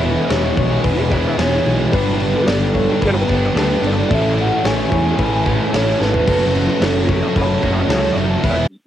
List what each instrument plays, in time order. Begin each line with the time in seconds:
Already playing: picked electric bass E1, overdriven electric guitar E2 B2, distorted electric guitar E3 G#3 B3 E4, clean electric guitar B4, soft synth lead E5
0.02 distorted electric guitar E2 B2 E3, overdriven electric guitar E3 G#3 B3 G#4, crash
0.29 picked electric bass E1, distorted electric guitar E2 B2 E3, overdriven electric guitar E2 B2 E3 G#3 B3 G#4, clean electric guitar C#5, snare, crash
0.42 distorted electric guitar B2 E3, overdriven electric guitar G#3 B3 G#4
0.46 overdriven electric guitar E3
0.56 picked electric bass B1, clean electric guitar C#5, muted distorted electric guitar stroke, muted overdriven electric guitar stroke, kick, crash
0.70 distorted electric guitar B2 E3, overdriven electric guitar E3 G#3 B3 G#4
0.84 picked electric bass E1, clean electric guitar B4, kick, crash
0.97 distorted electric guitar B2 E3, overdriven electric guitar E3 G#3 B3 G#4
1.10 distorted electric guitar E2 B2 E3 E4, overdriven electric guitar E3 G#3 B3, kick, crash
1.15 overdriven electric guitar G#4
1.37 picked electric bass E1, distorted electric guitar E2 B2 E3 E4, overdriven electric guitar E2 B2 E3 G#3, clean electric guitar G#4, soft synth lead C#5, snare, crash
1.41 overdriven electric guitar B3 G#4
1.53 snare
1.64 picked electric bass B1, distorted electric guitar E2 B2 E3, overdriven electric guitar E3 G#3, clean electric guitar G#4, crash
1.69 overdriven electric guitar B3 G#4
1.78 distorted electric guitar B2 E3, overdriven electric guitar G#3 B3 G#4
1.83 overdriven electric guitar E3
1.92 picked electric bass G1, distorted electric guitar G2 D3 G3, overdriven electric guitar G2 D3 G3 B3, clean electric guitar B4, soft synth lead B4, kick, crash
1.96 overdriven electric guitar D4 G4
2.06 distorted electric guitar D3 G3
2.19 distorted electric guitar G2 D3 G3, overdriven electric guitar G3 B3 D4 G4, soft synth lead B4, crash
2.46 picked electric bass G1, distorted electric guitar G2 D3 G3, overdriven electric guitar G2 D3 G3 B3 D4 G4, soft synth lead A4, clean electric guitar D5, snare, crash
2.60 distorted electric guitar D3 G3, overdriven electric guitar B3 D4 G4
2.64 overdriven electric guitar G3
2.74 soft synth lead A4, clean electric guitar C#5, muted distorted electric guitar stroke, muted overdriven electric guitar stroke, kick, crash
2.87 distorted electric guitar D3 G3, overdriven electric guitar B3 D4 G4
2.92 overdriven electric guitar G3
3.01 picked electric bass G1, clean electric guitar B4, soft synth lead B4, kick, crash
3.14 distorted electric guitar D3 G3, overdriven electric guitar D4 G4
3.18 overdriven electric guitar G3 B3
3.28 picked electric bass G1, distorted electric guitar G2 D3 G3, overdriven electric guitar G3 B3 D4 G4, kick, crash
3.55 picked electric bass D2, distorted electric guitar G2 D3 G3, overdriven electric guitar G2 D3 G3 B3 D4, clean electric guitar A4, snare, crash
3.59 overdriven electric guitar G4
3.82 picked electric bass G1, distorted electric guitar G2 D3, overdriven electric guitar G3 B3 D4 G4, clean electric guitar A4, crash
3.86 distorted electric guitar G3, soft synth lead D5
3.96 distorted electric guitar D3 G3, overdriven electric guitar B3 D4 G4
4.01 overdriven electric guitar G3
4.10 picked electric bass A1, distorted electric guitar A2 E3 A3 E4, overdriven electric guitar A2 E3 A3 C#4 A4, clean electric guitar A4, kick, crash
4.14 soft synth lead E5
4.23 distorted electric guitar E3 A3
4.36 distorted electric guitar A2 E3 A3, overdriven electric guitar E3 A3, crash
4.41 overdriven electric guitar C#4 A4, soft synth lead F#5
4.63 picked electric bass A1, overdriven electric guitar A2 E3 A3 C#4 A4, distorted electric guitar A2 E3 A3, clean electric guitar C#5, soft synth lead G#5, snare, crash
4.76 distorted electric guitar E3 A3, overdriven electric guitar C#4 A4
4.80 overdriven electric guitar A3
4.91 picked electric bass E2, clean electric guitar C#5, muted distorted electric guitar stroke, muted overdriven electric guitar stroke, kick, crash
5.02 distorted electric guitar A3, overdriven electric guitar C#4 A4
5.06 distorted electric guitar E3, overdriven electric guitar A3
5.18 picked electric bass A1, clean electric guitar B4, kick, crash
5.31 distorted electric guitar E3 A3, overdriven electric guitar A3 C#4 A4
5.43 distorted electric guitar A2 E3 A3 E4, overdriven electric guitar E3 A3, kick, crash
5.48 overdriven electric guitar C#4 A4
5.72 picked electric bass A1, overdriven electric guitar A2 E3 A3 C#4 A4, distorted electric guitar A2 E3 A3 E4, clean electric guitar A4, soft synth lead C#5, snare, crash
5.99 picked electric bass G#1, distorted electric guitar A2 E3 A3, overdriven electric guitar E3 A3 C#4, clean electric guitar A4, soft synth lead B4, snare
6.03 overdriven electric guitar A4
6.13 distorted electric guitar E3 A3, overdriven electric guitar C#4 A4, floor tom
6.17 overdriven electric guitar A3
6.25 picked electric bass F#1, overdriven electric guitar F#2 C#3 F#3 A3 C#4 A4, distorted electric guitar F#2 C#3, clean electric guitar A4, kick, crash
6.30 distorted electric guitar F#3 F#4
6.41 distorted electric guitar C#3 F#3
6.52 distorted electric guitar F#2, overdriven electric guitar F#3 A3 C#4 A4, crash
6.57 distorted electric guitar C#3 F#3
6.80 picked electric bass F#1, overdriven electric guitar F#2 C#3 F#3 A3 C#4 A4, distorted electric guitar F#2 C#3, clean electric guitar C#5, snare, crash
6.85 distorted electric guitar F#3, soft synth lead A4
6.95 distorted electric guitar F#3, overdriven electric guitar F#3 A3 C#4 A4
6.99 distorted electric guitar C#3
7.08 clean electric guitar C#5, muted overdriven electric guitar stroke, muted distorted electric guitar stroke, kick, crash
7.13 soft synth lead A4
7.22 distorted electric guitar C#3 F#3, overdriven electric guitar F#3 A3 C#4 A4
7.36 picked electric bass F#1, clean electric guitar B4, kick, crash
7.40 soft synth lead C#5
7.47 distorted electric guitar F#3, overdriven electric guitar F#3 A3 C#4 A4
7.52 distorted electric guitar C#3
7.61 picked electric bass F#1, distorted electric guitar F#2 C#3 F#4, overdriven electric guitar F#3 A3 C#4 A4, kick, crash
7.66 distorted electric guitar F#3
7.89 picked electric bass C#2, distorted electric guitar F#2 C#3 F#3 F#4, overdriven electric guitar F#2 C#3 F#3 A3 C#4 A4, clean electric guitar A4, soft synth lead C#5, snare, crash
8.04 snare
8.15 picked electric bass F#1, distorted electric guitar F#2 C#3, overdriven electric guitar F#3 A3 C#4 A4, clean electric guitar A4, soft synth lead E5, crash
8.20 distorted electric guitar F#3
8.28 overdriven electric guitar F#3 A3 C#4 A4, distorted electric guitar F#3
8.34 distorted electric guitar C#3
8.40 picked electric bass E1, overdriven electric guitar E2 B2 E3 B3 E4 G#4, distorted electric guitar E2, kick, crash
8.44 distorted electric guitar B2 E3 G#3, clean electric guitar B4
8.58 distorted electric guitar B2 E3